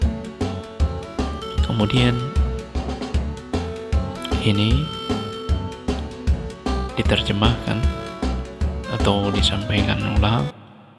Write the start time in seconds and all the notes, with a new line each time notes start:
0.01 A2 E3 F#3 A3 C#4 F#4, kick, ride
0.24 F#3 A3 C#4 F#4, muted upright bass stroke, ride
0.40 F#2 F#3 A3 C#4, snare, ride
0.63 F#3 A3 C#4 F#4, muted upright bass stroke, ride
0.79 E2 A2 E3 F#3 A3 C4 C#4 F#4, kick, ride
1.03 F#3 A3 C#4 E4 F#4, muted upright bass stroke, ride
1.19 D2 F#3 A3 F#4 G4, kick, snare, ride
1.41 F#3 A3 C#4 F#4 A4, ride
1.58 C#2 A2 E3 F#3 A3 C#4 F#4 A4, kick, ride
1.80 F#3 A3 C#4 F#4, muted upright bass stroke, ride
1.97 A1 F#3 A3 C#4 F#4, snare, ride
2.19 F#3 A3 C#4 F#4, muted upright bass stroke, ride
2.35 B1 A2 E3 F#3 A3 C#4 F#4, kick, ride
2.59 F#3 A3 C#4 F#4, muted upright bass stroke, ride
2.75 C#2 F#3 A3 C#4 F#4, kick, snare
2.88 snare
2.98 F#3 A3 C#4 F#4, muted upright bass stroke, snare
3.14 D2 D3 F#3 B3 F#4 A4, kick, ride
3.37 B3 F#4 A4, muted upright bass stroke, ride
3.53 E2 F#3 A3 B3, snare, ride
3.76 B3 F#4 A4, muted upright bass stroke, ride
3.92 F#2 D3 F#3 B3 C4 F#4 A4, kick, ride
4.15 B3 E4 F#4 A4, muted upright bass stroke, ride
4.31 G#2 F#3 B3 F#4 A4, kick, snare, ride
4.54 B3 F#4 A4, muted upright bass stroke, snare, ride
4.70 A2 D3 F#3 B3 F#4 A4, kick, ride
4.93 B3 F#4 A4, muted upright bass stroke, ride
5.10 G#2 F#3 B3 F#4 A4, snare, ride
5.32 B3 F#4 A4, muted upright bass stroke, ride
5.49 F#2 D3 F#3 B3 F#4 A4, kick, ride
5.71 B3 F#4 A4, muted upright bass stroke, ride
5.88 D2 F#3 B3 F#4 A4, kick, snare, ride
6.11 B3 F#4 A4, muted upright bass stroke, snare, ride
6.27 A1 A2 E3 F#3 A3 C#4 F#4, kick, ride
6.50 F#3 A3 C#4 F#4, muted upright bass stroke, ride
6.66 B1 F#3 A3 C#4 G4, snare, ride
6.88 F#3 A3 C4 C#4 F#4, ride
7.05 C#2 A2 E3 F#3 A3 C#4 E4 F#4, kick, ride
7.27 F#3 A3 C#4 F#4, ride
7.43 G#1 F#3 A3 C#4 E4, kick, snare, ride
7.66 F#3 A3 C#4 F#4, muted upright bass stroke, ride
7.83 A1 A2 E3 F#3 A3 C#4 F#4, kick, ride
8.06 F#3 A3 C#4 F#4, ride
8.22 B1 F#3 A3 C#4, snare, ride
8.45 F#3 A3 C#4 F#4, ride
8.60 C#2 A2 E3 F#3 A3 C#4 F#4, kick, ride
8.84 F#3 A3 C#4 F#4 C5, ride
8.99 F#2 F#3 A3 C#4 F#4 A4, kick, snare, ride
9.22 F#3 A3 C#4 F#4 G4, muted upright bass stroke, snare
9.33 snare
9.38 E2 E3 G#3 B3 C#4 E4 G#4, kick, ride
9.61 B3 C#4 D#4 G#4, muted upright bass stroke, ride
9.77 D2 G#3 B3 C#4 D4 G#4, snare, ride
10.00 B3 C4 C#4 G#4, muted upright bass stroke, ride
10.16 C#2 E3 G#3 B3 C#4 G#4, kick, ride
10.39 B3 C#4 G#4, muted upright bass stroke, ride